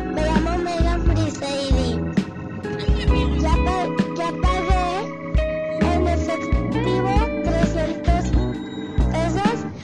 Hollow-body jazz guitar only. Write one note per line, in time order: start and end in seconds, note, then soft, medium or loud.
5.81 6.02 E3 medium
5.81 6.02 B3 medium
5.81 6.02 D#4 medium
5.81 6.02 G#4 medium
9.45 9.66 D#3 medium
9.45 9.66 A3 medium
9.45 9.66 D4 medium
9.45 9.66 G4 medium